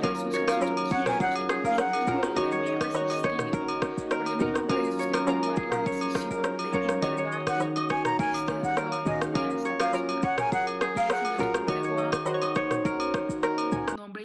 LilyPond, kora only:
\new Staff \with { instrumentName = "Kora" } { \time 4/4 \key fis \major \tempo 4 = 103 r8 cis''16 ais'16 ais'16 r16 cis''16 ais'16 gis'16 r16 gis'16 ais'16 r8 ais'16 r16 | r16 cis''16 dis''16 r8 dis''16 cis''16 r16 ais'8 r8 ais'8 r8 | r8 cis''16 ais'16 ais'16 r16 gis'16 ais'16 cis''16 r16 ais'16 ais'16 r8 cis''16 r16 | r16 cis''16 dis''16 r8 dis''16 cis''16 r16 ais'8 r8 ais'8 r8 |
r8 cis''16 ais'16 ais'16 r16 cis''16 ais'16 gis'16 r16 gis'16 ais'16 r8 ais'16 r16 | r16 cis''16 dis''16 r8 dis''16 cis''16 r16 ais'8 r8 ais'8 r8 | }